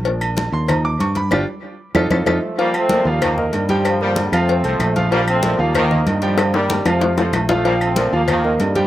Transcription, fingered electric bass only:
X:1
M:4/4
L:1/8
Q:1/4=190
K:Bb
V:1 name="Fingered electric bass" clef=bass
B,,,3 E,,3 G,,2 | G,,, z3 F,, F,, F,, z | z3 E,,3 G,,2- | G,,3 F,,2 C,, B,,,2- |
B,,,3 E,,3 G,,2- | G,,3 F,,3 B,,,2- | B,,,3 E,,3 G,,2 |]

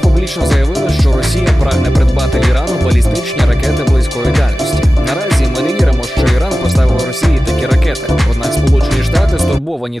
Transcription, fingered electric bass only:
X:1
M:4/4
L:1/16
Q:"Swing 16ths" 1/4=125
K:Dm
V:1 name="Fingered electric bass" clef=bass
z3 D,, z3 D,,2 z A,,,2 D,,2 F,, C,,- | C,,3 C,, z3 F,,2 A,, z2 C,,2 D,, z | z3 D,, z3 D,, D,, z6 z | z3 C,, z3 F,,2 A,, z2 C,,2 D,, z |
z3 D,, z3 D,,2 z A,,,2 D,,2 F,, C,, |]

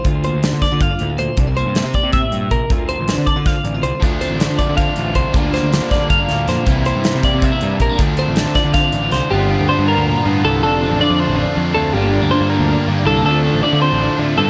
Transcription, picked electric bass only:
X:1
M:7/8
L:1/16
Q:1/4=159
K:Dm
V:1 name="Picked electric bass" clef=bass
D,,3 D,,2 D, z D,2 z D,,2 D,, z | C,,3 G,,2 C, z C,2 z G,,2 B,,, z | D,,3 A,,,2 D, z D,2 z A,,,2 C,, z | D,,3 A,,,2 D, z D,2 z A,,,2 C,, z |
D,,3 D,,2 D, z D,2 z D,,2 F,, z | C,,3 G,,2 C, z C,2 z G,,2 B,,, z | D,,3 A,,,2 D, z D,2 z A,,,2 C,, z | G,,,3 D,, z G,,2 D,,2 z G,,2 C,,2 |
F,,,3 A,,, z F,,2 A,,,2 z F,,2 D,,2 | G,,,3 D,, z G,,2 D,,2 z G,,2 C,,2 | D,,3 A,,, z D,2 A,,,2 z D,2 G,,2 |]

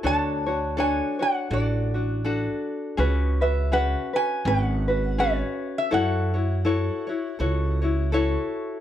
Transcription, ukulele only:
X:1
M:4/4
L:1/8
Q:"Swing" 1/4=82
K:F#m
V:1 name="Ukulele"
[DFAc] [DFc] [DFAc] [DFc] [DFA] [DF] [DFA]2 | [CFGB] [CFB] [CFGB] [CFB] [CFGB] [CFB] [CFGB]2 | [EFAc] [EFc] [EFAc] [EFc] [EFAc] [EFc] [EFAc]2 |]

